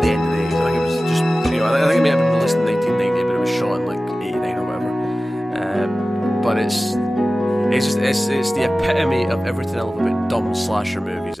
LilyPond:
<<
  \new Staff \with { instrumentName = "String section" } { \time 6/8 \key b \major \tempo 4. = 42 <b gis'' e'''>2. | r2. | r2. | r2. | }
  \new Staff \with { instrumentName = "Flugelhorn" } { \time 6/8 \key b \major gis'8 b'8 fis'8 cis''4 b'8~ | b'4 gis'8 fis'4 fis'8 | r8 gis'8 fis'8 b'4 ais'8~ | ais'4 gis'8 fis'8 r8 gis'8 | }
  \new Staff \with { instrumentName = "Harp" } { \time 6/8 \key b \major <b gis'>8 e'8 b8 b4. | fis8 dis'4 <dis' fis'>4. | fis8 cis'16 dis'8. <b dis' fis'>4. | e8 cis'4 <ais cis' fis'>4. | }
  \new Staff \with { instrumentName = "Steel-string acoustic guitar" } { \time 6/8 \key b \major << { r8 gis'4. b4 | fis'16 fis'16 dis'8. fis'16 dis'16 dis'16 dis'8. dis'16 | <gis b>16 fis'16 b8. b16 gis'16 fis'16 b8. fis'16 | e'16 e'16 cis'8. e'16 e'16 e'16 cis'8. e'16 | } \\ { e2~ e8 gis8 | b,8. fis8. b,8. fis8. | gis,8. gis8. gis,8. gis8. | fis,8. fis8. fis,8. fis8. | } >> }
  \new Staff \with { instrumentName = "Cello" } { \clef bass \time 6/8 \key b \major e,4 e8 e4. | b,4. b,4. | gis,4. gis,4. | fis,4. fis,4. | }
  \new DrumStaff \with { instrumentName = "Drums" } \drummode { \time 6/8 <hh bd>8 hh8 hh8 <hh bd ss>8 hh8 hh8 | r4. r4. | r4. r4. | r4. r4. | }
>>